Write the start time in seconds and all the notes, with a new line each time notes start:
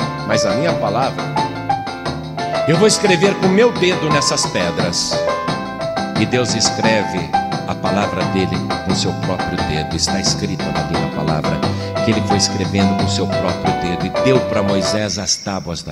Already playing: C5
0.00 D2 D3 C4 D4 F4 A4 C5 F5, pandeiro
0.18 A4 C5 F5, pandeiro
0.31 D5, muted cavaquinho stroke, pandeiro
0.49 A1 C4 F4 A4 C5 F5, pandeiro
0.69 D2 A2 D4 A4 C5 F5, pandeiro
0.86 A4 C5 F5, pandeiro
1.02 C4 D4 F4 A4 C5 F5, pandeiro
1.18 D2 A4 C5 F5, pandeiro
1.36 A1 D3 C4 D4 F4 A4 C5 F5 A5, pandeiro
1.55 A4 C5 F5, pandeiro
1.69 G5, muted cavaquinho stroke, pandeiro
1.87 A1 C4 F4 A4 C5 F5, pandeiro
2.05 D#2 A2, pandeiro
2.23 pandeiro
2.37 C4 D4 F4 A4 C5 F5, pandeiro
2.53 A4 C5 E5 F5, pandeiro
2.73 E2 E3 B3 D4 E4 G#4 B4 D5, pandeiro
2.91 G#4 B4 D5, pandeiro
3.06 G#5, muted cavaquinho stroke, pandeiro
3.23 B1 B3 D4 G#4 B4 D5, pandeiro
3.42 E2 B2 E4 G#4 B4 D5, pandeiro
3.60 G#4 B4 D5, pandeiro
3.75 B3 D4 E4 G#4 B4 D5, pandeiro
3.91 E2 G#4 B4 D5, pandeiro
4.09 B1 E3 B3 D4 E4 G#4 B4 D5 C6, pandeiro
4.28 G#4 B4 D5, pandeiro
4.43 B5, muted cavaquinho stroke, pandeiro
4.60 B1 B3 D4 G#4 B4 D5, pandeiro
4.79 E2 B2, pandeiro
4.97 pandeiro
5.11 B3 D4 E4 G#4 B4 D5, pandeiro
5.27 G#4 B4 C5 D5, pandeiro
5.47 A1 A2 G3 C4 E4 A4 C5 E5 G5, pandeiro
5.65 C5 E5 G5, pandeiro
5.79 E5, muted cavaquinho stroke, pandeiro
5.96 E2 G3 C4 E4 C5 E5 G5, pandeiro
6.15 A1 E3 A4 C5 E5 G5, pandeiro
6.33 C5 E5 G5, pandeiro
6.48 G3 C4 E4 A4 C5 E5 G5, pandeiro
6.65 A1 C5 E5 G5, pandeiro
6.83 E2 A2 G3 C4 E4 A4 C5 E5 G5 A5, pandeiro
7.01 C5 E5 G5, pandeiro
7.17 muted cavaquinho stroke, pandeiro
7.33 E2 G3 C4 E4 C5 E5 G5, pandeiro
7.52 A1 E3, pandeiro
7.70 pandeiro
7.85 G3 C4 E4 A4 C5 E5 G5, pandeiro
8.02 C5 E5 G5, pandeiro
8.20 A1 A2 G3 C4 E4 A4 C5 E5 G5, pandeiro
8.39 C5 E5 G5, pandeiro
8.54 G3 C4 E4, muted cavaquinho stroke, pandeiro
8.69 E2 C5 E5 G5, pandeiro
8.89 A1 E3 G3 C4 E4 A4 C5 E5 G5, pandeiro
9.07 C5 E5 G5, pandeiro
9.22 A4 C5 E5 G5, pandeiro
9.38 A1 C5 E5 G5, pandeiro
9.57 E2 A2 G3 C4 E4 A4 C5 E5 G5, pandeiro
9.75 C5 E5 G5, pandeiro
9.91 E2, muted cavaquinho stroke, pandeiro
10.07 G3 C4 E4 C5 E5 G5, pandeiro
10.26 D2 E3, pandeiro
10.44 pandeiro
10.59 C2 G3 C4 E4 A4 C5 E5 G5, pandeiro
10.75 C5 E5 G5, pandeiro
10.94 C2 C3 G3 B3 E4 G4 B4 C5 E5, pandeiro
11.12 G3 B3 E4 B4 C5 E5, pandeiro
11.28 muted cavaquinho stroke, pandeiro
11.44 C2 G3 B3 E4 B4 C5 E5, pandeiro
11.63 G2 G4 B4 C5 E5, pandeiro
11.81 B4 C5 E5, pandeiro
11.95 G3 B3 E4 G4 B4 C5 E5, pandeiro
12.12 G2 B4 C5 E5, pandeiro
12.30 G2 C3 G4 B4 C5 E5 G5, pandeiro
12.48 G3 B3 E4 B4 C5 E5, pandeiro
12.64 muted cavaquinho stroke, pandeiro
12.78 G3 B4 F5, pandeiro
12.83 C5
12.99 G2, pandeiro
13.17 pandeiro
13.30 G3 B3 G4 C5 E5, pandeiro
13.34 E4 B4 E5
13.48 C2 B4 C5 E5, pandeiro
13.65 B1 B2 A3 D4 A4 F#5, pandeiro
13.69 D4 F#4 B4 D5
13.85 A4 B4 D5, pandeiro
14.00 muted cavaquinho stroke, pandeiro
14.14 B1 A3 D4 A4 B4 D5, pandeiro
14.19 F#4
14.35 F#2 D4 A4 B4 D5, pandeiro
14.53 A4 B4 D5, pandeiro
14.66 A3 D4 A4 B4 D5, pandeiro
14.71 D4 F#4
14.82 B1 D5 E5, pandeiro
14.86 A4 B4